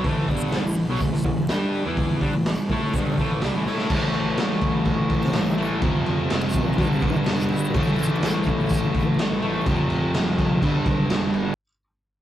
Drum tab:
CC |----------------|----------------|x-x-x-x-x-x-x-x-|x-x-x-x-x-x-x-x-|
HH |o-o-o-o-o-o-o-o-|o-o-o-o-o-o-o---|----------------|----------------|
SD |----o-------o---|----o-------o-oo|----oo------o---|----o-------o---|
BD |o-o-----o-o-----|o-o---o-o-o-----|o-----o-o-o-----|o-----o-o-o-----|

CC |x-x-x-x-x-x-x-x-|x-x-x-x-x-x-x-x-|
HH |----------------|----------------|
SD |----o-------o---|----oo------o---|
BD |o-----o-o-o-----|o-----o-o-o-----|